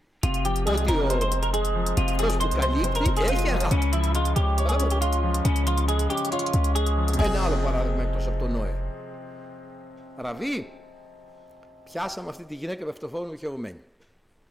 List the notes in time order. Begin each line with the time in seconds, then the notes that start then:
0.23 F1 C3 F4, closed hi-hat
0.34 closed hi-hat
0.45 F3 G4, closed hi-hat
0.56 closed hi-hat
0.67 C2 G#3 G#4, closed hi-hat
0.77 closed hi-hat
0.88 F1 C4 A#4, closed hi-hat
1.10 C5, closed hi-hat
1.21 C5, closed hi-hat
1.32 C4, closed hi-hat
1.43 A#4, closed hi-hat
1.53 G#3 G#4, closed hi-hat
1.65 closed hi-hat
1.75 F3
1.86 closed hi-hat
1.97 F1 C3 F4, closed hi-hat
2.08 closed hi-hat
2.19 F3 G#4, closed hi-hat
2.30 closed hi-hat
2.40 G#3 C5, closed hi-hat
2.51 C2, closed hi-hat
2.62 C4 C5, closed hi-hat
2.79 F1
2.84 C5, closed hi-hat
2.95 A#4, closed hi-hat
3.06 F1 C4, closed hi-hat
3.17 G#4, closed hi-hat
3.28 G#3 F4, closed hi-hat
3.39 closed hi-hat
3.49 F3
3.60 closed hi-hat
3.71 C#2 C#3 C#4, closed hi-hat
3.82 closed hi-hat
3.92 F3 E4, closed hi-hat
4.04 closed hi-hat
4.14 G#3 F4, closed hi-hat
4.25 closed hi-hat
4.36 C#2 C#4 G4, closed hi-hat
4.58 C#5, closed hi-hat
4.69 G#4, closed hi-hat
4.80 C#4, closed hi-hat
4.90 G4, closed hi-hat
5.01 G#3 F4, closed hi-hat
5.13 closed hi-hat
5.23 F3
5.34 closed hi-hat
5.45 C#2 C#3 C#4, closed hi-hat
5.56 closed hi-hat
5.67 F3 F4, closed hi-hat
5.77 closed hi-hat
5.88 G#3 G#4, closed hi-hat
5.99 closed hi-hat
6.10 C#4 G4, closed hi-hat
6.17 closed hi-hat
6.25 closed hi-hat
6.32 F4 C#5, closed hi-hat
6.39 closed hi-hat
6.46 closed hi-hat
6.53 C#2 C#4, closed hi-hat
6.64 closed hi-hat
6.75 G#3 G#4, closed hi-hat
6.86 closed hi-hat
6.97 F3
7.08 closed hi-hat
7.13 C3, closed hi-hat
7.17 F1 F3 G#3 G#4, kick, closed hi-hat, crash
7.24 C4, closed hi-hat